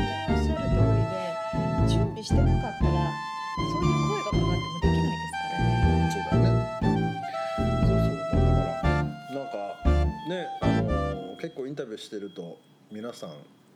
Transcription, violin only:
0.00 0.79 A#5 loud
0.78 2.56 A5 medium
2.81 4.79 C6 loud
4.84 5.30 A#5 medium
5.34 6.79 A5 loud
6.82 7.79 G5 loud
7.83 8.30 E5 medium
8.34 8.86 G5 medium
8.84 9.88 F5 medium
9.86 10.37 A5 medium
10.38 10.62 G5 medium
10.65 10.88 F5 medium
10.89 11.13 F5 medium

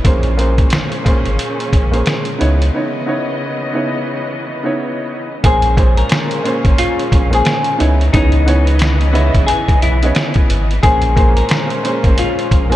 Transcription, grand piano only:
0.04 0.36 A#2 medium
0.04 0.36 A#3 medium
0.04 0.36 C#4 medium
0.04 0.37 G#4 medium
0.04 0.37 C5 loud
0.37 1.01 A#2 loud
0.37 1.01 A#3 medium
0.37 1.01 C#4 medium
0.37 1.02 G#4 medium
0.37 1.02 C5 loud
1.04 1.84 A#2 medium
1.04 1.85 A#3 medium
1.04 1.85 C#4 medium
1.04 1.85 G#4 medium
1.04 1.86 C5 loud
1.91 2.40 A#2 medium
1.91 2.40 A#3 medium
1.91 2.40 C#4 medium
1.91 2.41 G#4 medium
1.91 2.41 C5 medium
2.39 2.62 C#3 medium
2.39 2.63 B3 medium
2.39 2.63 D#4 medium
2.39 2.63 E4 medium
2.39 2.64 C#5 loud
2.74 3.05 C#3 medium
2.74 3.05 B3 medium
2.74 3.06 D#4 medium
2.74 3.06 E4 medium
2.74 3.07 C#5 medium
3.06 3.70 C#3 medium
3.06 3.70 B3 medium
3.06 3.71 D#4 medium
3.06 3.71 E4 medium
3.06 3.71 C#5 loud
3.73 4.54 C#3 medium
3.73 4.54 B3 medium
3.73 4.54 D#4 medium
3.73 4.55 E4 medium
3.73 4.55 C#5 loud
4.63 5.24 C#3 medium
4.63 5.24 B3 medium
4.63 5.25 D#4 medium
4.63 5.25 E4 medium
4.63 5.25 C#5 loud
5.43 5.75 A#2 medium
5.43 5.76 A#3 medium
5.43 5.76 C#4 medium
5.43 5.76 G#4 medium
5.43 5.77 C5 loud
5.77 6.40 A#2 loud
5.77 6.40 A#3 medium
5.77 6.41 C#4 medium
5.77 6.41 G#4 medium
5.77 6.41 C5 loud
6.44 7.24 A#2 loud
6.44 7.24 A#3 medium
6.44 7.24 C#4 medium
6.44 7.25 G#4 medium
6.44 7.25 C5 loud
7.31 7.79 A#2 medium
7.31 7.79 A#3 medium
7.31 7.80 C#4 medium
7.31 7.80 G#4 medium
7.31 7.80 C5 medium
7.78 8.02 C#3 loud
7.78 8.02 B3 medium
7.78 8.02 D#4 medium
7.78 8.03 E4 medium
7.78 8.03 C#5 loud
8.13 8.44 C#3 medium
8.13 8.46 E3 medium
8.13 8.45 B3 medium
8.13 8.45 D#4 medium
8.13 8.46 C#5 loud
8.45 9.09 C#3 medium
8.45 9.10 E3 medium
8.45 9.10 B3 medium
8.45 9.10 D#4 medium
8.45 9.11 C#5 loud
9.12 9.93 C#3 medium
9.12 9.93 B3 medium
9.12 9.94 E4 medium
9.12 9.94 C#5 loud
9.12 9.94 D#5 medium
10.03 10.63 C#3 loud
10.03 10.64 B3 medium
10.03 10.64 E4 medium
10.03 10.65 C#5 loud
10.03 10.64 D#5 medium
10.83 11.14 A#2 medium
10.83 11.15 A#3 medium
10.83 11.15 C#4 medium
10.83 11.16 G#4 medium
10.83 11.16 C5 loud
11.16 11.79 A#2 loud
11.16 11.80 A#3 medium
11.16 11.80 C#4 medium
11.16 11.80 G#4 medium
11.16 11.81 C5 loud
11.83 12.63 A#2 medium
11.83 12.63 A#3 medium
11.83 12.64 C#4 medium
11.83 12.64 G#4 medium
11.83 12.64 C5 loud
12.70 12.76 A#2 medium
12.70 12.76 A#3 medium
12.70 12.76 C#4 medium
12.70 12.76 G#4 medium
12.70 12.76 C5 loud

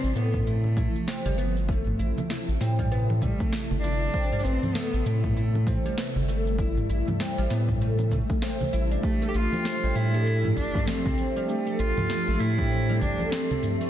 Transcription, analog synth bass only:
0.04 0.12 A1 loud
0.16 0.87 A2 medium
1.26 1.94 G1 medium
1.99 2.13 A1 loud
2.48 2.57 A1 loud
2.61 3.32 A2 loud
3.71 4.08 G1 loud
4.45 4.58 A1 loud
4.93 5.02 A1 loud
5.06 5.77 A2 loud
6.16 6.84 G1 medium
6.89 7.03 A1 loud
7.38 7.47 A1 loud
7.51 8.22 A2 medium
8.73 8.97 A1 medium
9.34 9.48 A1 loud
9.83 9.92 A1 loud
9.95 10.56 A2 loud
10.57 10.70 A1 medium
11.79 11.92 A1 loud
12.28 12.37 A1 loud
12.40 13.01 A2 loud
13.02 13.15 A1 loud

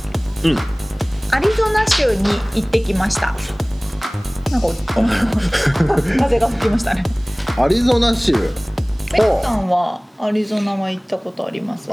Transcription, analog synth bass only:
0.04 0.11 G#1 medium
0.25 0.33 G#1 medium
0.36 0.44 G#1 loud
0.47 0.55 G#1 medium
0.68 0.76 G#1 medium
0.79 0.87 G#1 loud
0.90 0.98 G#1 medium
1.12 1.19 G#1 medium
1.22 1.30 G#1 loud
1.33 1.41 G#1 medium
1.55 1.63 G#1 medium
1.66 1.73 G#1 loud
1.76 1.84 G#1 medium
1.98 2.06 G#1 medium
2.09 2.17 G#1 loud
2.20 2.27 G#1 medium
2.41 2.49 G#1 medium
2.52 2.60 G#1 loud
2.63 2.70 G#1 medium
2.84 2.92 G#1 medium
2.95 3.03 G#1 loud
3.06 3.14 G#1 loud
3.27 3.35 G#1 medium
3.38 3.46 G#1 loud
3.49 3.57 G#1 medium
3.71 3.78 G#1 medium
3.81 3.89 G#1 loud
3.92 4.00 G#1 medium
4.14 4.22 G#2 medium
4.25 4.32 F#1 loud
4.35 4.43 F#1 medium
4.57 4.65 G#1 medium
4.68 4.75 G#1 loud
4.79 4.86 G#1 medium
5.00 5.08 G#1 medium
5.11 5.19 G#1 loud
5.22 5.29 G#1 medium
5.43 5.51 G#1 medium
5.54 5.62 G#1 loud
5.65 5.73 G#1 medium
5.86 5.94 G#1 medium
5.97 6.05 G#1 loud
6.08 6.16 G#1 medium
6.30 6.37 G#1 medium
6.40 6.48 G#1 loud
6.51 6.59 G#1 medium
6.73 6.81 G#1 loud
6.84 6.91 G#1 loud
6.94 7.02 G#1 medium
7.16 7.24 G#1 medium
7.27 7.34 G#1 loud
7.38 7.45 G#1 medium
7.59 7.67 G#1 medium
7.70 7.78 G#1 loud
7.81 7.88 G#1 medium
8.02 8.10 G#1 medium
8.13 8.21 G#1 loud
8.24 8.32 G#1 loud
8.45 8.53 G#1 medium
8.56 8.64 G#1 loud
8.67 8.75 G#1 loud
8.89 8.96 G#1 medium
8.99 9.07 G#1 loud
9.10 9.18 G#1 medium
9.32 9.40 G#1 medium
9.43 9.50 G#1 loud
9.53 9.61 G#1 medium

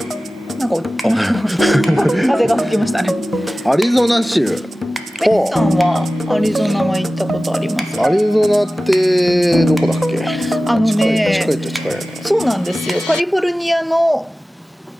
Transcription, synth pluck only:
0.10 1.06 D#5 medium
2.09 2.20 B4 medium
2.34 2.45 E5 loud
2.58 3.09 D#5 loud
3.08 3.33 C#5 medium
3.33 4.03 B4 medium
5.56 5.97 C#5 medium
5.95 6.31 D#5 medium
6.30 6.56 B4 medium
6.55 6.78 C#5 medium
6.80 7.31 C#5 loud
7.29 7.53 D#5 loud
7.54 8.05 D#5 loud
8.04 8.50 F#5 loud
10.02 10.25 B4 medium
10.27 10.50 E5 loud
10.52 11.03 D#5 loud
11.01 11.24 C#5 medium
11.26 11.96 B4 medium

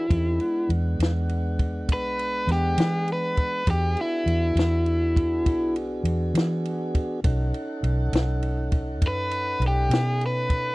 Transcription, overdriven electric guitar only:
0.00 0.68 E4 loud
1.93 2.49 B4 loud
2.52 3.08 G4 medium
3.13 3.68 B4 medium
3.70 3.98 G4 medium
4.01 5.73 E4 medium
9.08 9.62 B4 medium
9.68 10.22 G4 medium
10.26 10.74 B4 loud

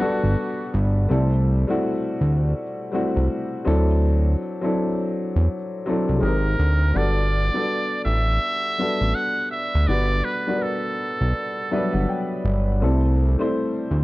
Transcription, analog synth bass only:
0.24 0.36 G1 medium
0.74 1.07 G1 loud
1.11 1.65 C2 loud
2.21 2.54 D2 medium
3.16 3.29 C2 medium
3.67 4.36 D2 loud
5.36 5.48 E2 medium
6.09 6.21 C2 medium
6.22 6.56 G#1 loud
6.59 6.93 D2 loud
6.95 7.50 G1 loud
8.05 8.39 A1 medium
9.01 9.14 A1 medium
9.75 9.87 D2 medium
9.89 10.22 G1 loud
11.21 11.34 B1 medium
11.94 12.07 G1 medium
12.45 12.83 G1 loud
12.82 13.36 C2 loud
13.91 14.03 D2 medium

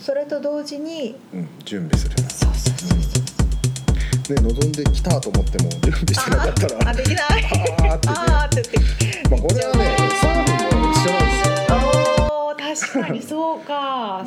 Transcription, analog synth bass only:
1.93 2.03 C2 medium
2.18 2.28 C3 medium
2.42 2.52 C2 medium
2.66 2.77 C3 medium
2.91 3.01 C2 medium
3.15 3.25 C3 medium
3.39 3.50 C2 loud
3.64 3.84 C3 medium
3.88 3.98 C2 medium
4.12 4.23 C3 medium
4.37 4.47 C2 medium
4.61 4.72 C3 medium
4.86 4.96 C2 medium
5.10 5.20 C3 medium
5.34 5.45 C2 medium
5.59 5.80 C3 medium
5.83 5.94 G#1 medium
6.08 6.18 G#2 medium
6.32 6.42 G#1 medium
6.57 6.67 G#2 medium
6.81 6.91 G#1 medium
7.05 7.16 G#2 loud
7.30 7.40 G#1 medium
7.54 7.75 G#2 medium
7.79 7.89 A#1 medium
8.03 8.13 A#2 medium
8.27 8.38 A#1 medium
8.52 8.62 A#2 medium
8.76 8.86 A#1 medium
9.01 9.11 A#2 medium
9.25 9.35 A#1 loud
9.49 9.60 A#2 medium
9.74 9.84 C2 medium
9.98 10.08 C3 medium
10.22 10.33 C2 medium
10.47 10.57 C3 medium
10.71 10.81 C2 medium
10.96 11.06 C3 loud
11.20 11.30 C2 loud
11.44 11.65 C3 medium
11.69 11.79 C2 medium
11.93 12.03 C3 medium
12.18 12.28 C2 medium

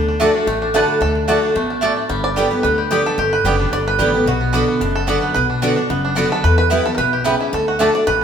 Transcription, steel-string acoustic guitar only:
0.00 0.19 D3 medium
0.20 0.46 D3 loud
0.20 0.47 A3 loud
0.20 0.47 D4 loud
0.20 0.47 F#4 loud
0.47 0.99 A2 loud
0.74 0.99 D3 loud
0.74 1.00 A3 loud
0.74 1.01 D4 loud
0.74 1.01 F#4 loud
1.01 1.27 D3 medium
1.28 1.54 D3 loud
1.28 1.55 A3 loud
1.28 1.55 D4 loud
1.28 1.55 F#4 loud
1.56 1.81 B2 medium
1.83 2.09 A2 medium
2.09 2.61 G2 medium
2.37 2.51 D3 medium
2.37 2.51 G3 loud
2.37 2.52 B3 loud
2.37 2.50 G4 loud
2.51 2.64 B3 medium
2.51 2.63 G4 medium
2.64 2.89 D3 loud
2.91 3.17 D3 loud
2.91 3.17 G3 loud
2.91 3.18 B3 medium
2.91 3.18 G4 loud
3.18 3.70 G2 medium
3.45 3.71 D3 loud
3.45 3.71 G3 medium
3.45 3.72 B3 loud
3.45 3.72 G4 loud
3.73 3.98 D3 loud
3.99 4.14 D3 loud
3.99 4.14 G3 loud
3.99 4.14 B3 loud
3.99 4.13 G4 loud
4.14 4.27 B3 medium
4.14 4.26 G4 medium
4.27 4.79 B2 medium
4.54 4.80 D3 loud
4.54 4.80 B3 medium
4.54 4.81 D4 loud
4.54 4.81 F#4 medium
4.81 5.33 F#2 loud
5.08 5.34 D3 loud
5.08 5.34 B3 loud
5.08 5.35 D4 loud
5.08 5.35 F#4 loud
5.36 5.87 B2 medium
5.62 5.77 D3 loud
5.62 5.77 B3 loud
5.62 5.77 D4 loud
5.62 5.76 F#4 loud
5.77 5.90 D4 medium
5.77 5.89 F#4 medium
5.90 6.42 F#2 loud
6.17 6.43 D3 medium
6.17 6.43 B3 loud
6.17 6.43 D4 loud
6.17 6.44 F#4 loud
6.45 6.96 E2 medium
6.71 6.85 E3 loud
6.71 6.86 G3 loud
6.71 6.86 B3 loud
6.71 6.84 E4 loud
6.85 6.99 B3 medium
6.85 6.98 E4 medium
6.98 7.24 B2 loud
7.25 7.51 C#3 loud
7.53 7.78 D3 loud
7.79 7.94 D3 medium
7.79 7.94 A3 loud
7.79 7.94 D4 loud
7.79 7.93 F#4 loud
7.94 8.07 D4 medium
7.94 8.06 F#4 medium
8.07 8.23 A2 loud

